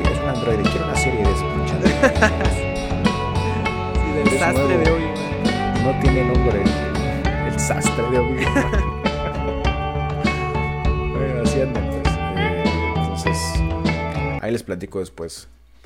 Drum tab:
TB |x-x-x-x-x---x-x-|x-x-x-x-x---x-x-|x-x-x-x-x---x-x-|----------------|
SD |----o-------o---|----o-------o---|----o-------o---|----o-------o---|
FT |o-----o-o--o--o-|o--o--o-o-----o-|o-----o-o--o--o-|o--o--o-o-----o-|
BD |o-------o-------|o---------o-----|o-------o-o-----|o---------o-----|

TB |----------------|----------------|
SD |----o-------o---|----o-------o---|
FT |o--o--o-o-----o-|o-----o-o--o--o-|
BD |o-------o-------|o---------o-----|